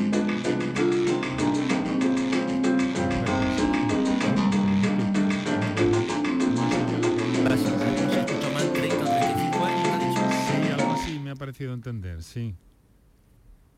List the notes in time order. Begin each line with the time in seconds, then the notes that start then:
Already playing: G1 D2 G#3
0.12 F3 G#3 B3 D4, high bongo, high conga, high timbale, long guiro, maracas
0.28 B1, high conga, high timbale, claves
0.44 C2 F3 G#3 B3 D4, high bongo, low bongo, high conga, short guiro, maracas
0.60 high bongo, high conga, high timbale, short guiro, maracas
0.75 D3 D#3 G3 A#3 D4 F4, high bongo, high conga, high timbale, long guiro, claves, maracas
0.92 high timbale, maracas
1.06 C3 D#3 G3 A#3 D4 D#4, high bongo, high conga, short guiro, maracas
1.22 C2, high bongo, high timbale, short guiro, claves, maracas
1.38 A#2 D#3 G3 A#3 D4, high bongo, high conga, high timbale, long guiro, maracas
1.54 A2 C4, high bongo, high conga, maracas
1.69 A#1 C3 D#3 G3 A#3 D4 D#4, high bongo, low bongo, high conga, high timbale, short guiro, claves, maracas
1.85 G#2 C4, high bongo, high conga, short guiro, maracas
2.01 C#3 F3 G#3 C4, high bongo, high conga, high timbale, long guiro, maracas
2.17 high conga, high timbale, maracas
2.32 C#3 F3 G#3 C4, high bongo, high conga, high timbale, short guiro, claves, maracas
2.48 D#2, high bongo, high conga, short guiro, maracas
2.63 C#3 F3 G3 C4, high bongo, high conga, high timbale, long guiro, maracas
2.79 A1, high conga, high timbale, claves, maracas
2.94 G#1 C#3 F3 G3 C4, high bongo, low bongo, high conga, short guiro, maracas
3.10 high bongo, high conga, high timbale, short guiro, maracas
3.26 C3 D#3 G3 A#3 C4 D#4, high bongo, high conga, high timbale, long guiro, claves, maracas
3.42 high conga, high timbale
3.57 A#2 D#3 G3 A#3 C4 D4, high bongo, high conga, short guiro, maracas
3.73 D#2, high bongo, high timbale, short guiro, claves, maracas
3.89 G#2 D#3 G3 A#3 C4 D#4, high bongo, high conga, high timbale, long guiro, maracas
4.05 G2 A#3, high bongo, high conga, maracas
4.20 C2 D#2 D#3 G3 G#3 A#3 C4, high bongo, low bongo, high conga, high timbale, low timbale, short guiro, claves, maracas
4.36 D#2 G3, high bongo, high conga, short guiro, maracas
4.52 D#3 G3 A#3 D4, high bongo, high timbale, long guiro, maracas
4.68 high conga, high timbale
4.83 D#3 G3 A#3 D4, high bongo, high conga, high timbale, short guiro, claves, maracas
4.99 F2, high bongo, high conga, short guiro, maracas
5.14 D#3 G3 A3 D4, high bongo, high timbale, long guiro, maracas
5.30 C2, high conga, high timbale, claves, maracas
5.46 A#1 D#3 G3 A3 D4, high bongo, low bongo, high conga, low timbale, short guiro, maracas
5.61 high bongo, high conga, high timbale, short guiro, maracas
5.77 D3 F3 A3 C4 D4 F4, high bongo, high conga, high timbale, long guiro, claves, maracas
5.93 C3 D#4, high conga, high timbale, maracas
6.08 A#2 F3 A3 C4 D4, high bongo, high conga, short guiro, maracas
6.24 F2 A2 C4, high bongo, high timbale, short guiro, claves, maracas
6.40 F2 F3 A3 A#3 C4 D4, high bongo, high conga, high timbale, long guiro, maracas
6.55 A#2 D4, high bongo, high conga, maracas
6.71 A#1 F3 A3 C4 D4, high bongo, low bongo, high conga, high timbale, low timbale, short guiro, claves, maracas
6.78 C3 D#4
6.87 high bongo, high conga, short guiro, maracas
6.93 D3 F4
7.03 C3 F3 A3 C4 D4 D#4, high bongo, high conga, high timbale, long guiro, maracas
7.18 A2 C4, high conga, high timbale, maracas
7.34 F3 A3 C4 D4, high bongo, high conga, high timbale, short guiro, claves, maracas
7.50 A1 A2 D4, high bongo, high conga, high timbale, short guiro, maracas
7.65 E3 G3 B3 C#4, low bongo, low conga, low timbale, long guiro, maracas
7.81 C#2, low bongo, low timbale, claves
7.96 D2 E3 G3 B3 C#4, low bongo, low timbale, short guiro, maracas
8.12 low bongo, low conga, low timbale, short guiro, maracas
8.27 A2 F3 A3 C4 D4 D5, high bongo, high conga, high timbale, long guiro, claves, maracas
8.43 high conga, high timbale, maracas
8.59 A2 F3 A3 C4 D4 C5, high bongo, high conga, short guiro, maracas
8.74 A1, high bongo, high timbale, short guiro, claves, maracas
8.89 A2 F3 A3 C4 D4 D5, high bongo, high conga, high timbale, long guiro, maracas
9.04 D3 F5, high bongo, high conga, maracas
9.19 F1 D3 F3 A3 C4 D4 G5, high bongo, low bongo, high conga, high timbale, short guiro, claves, maracas
9.37 high bongo, high conga, short guiro, maracas
9.51 F3 G3 A3 C4 D#4 A5, high bongo, high conga, high timbale, long guiro, maracas
9.69 high conga, high timbale
9.84 G3 A3 C4 F4, high bongo, high conga, high timbale, short guiro, claves, maracas
10.00 C2, high bongo, high conga, short guiro, maracas
10.15 G3 A3 C4 D#4, high bongo, high conga, high timbale, long guiro, maracas
10.31 C2, high conga, high timbale, claves, maracas
10.47 A#1 G3 A3 C4 D#4, high bongo, low bongo, high conga, short guiro, maracas
10.62 high bongo, high conga, high timbale, short guiro, maracas
10.78 A#1 F2 F3 A3 C4 D4 A#5, low bongo, low conga, low timbale, long guiro, claves, maracas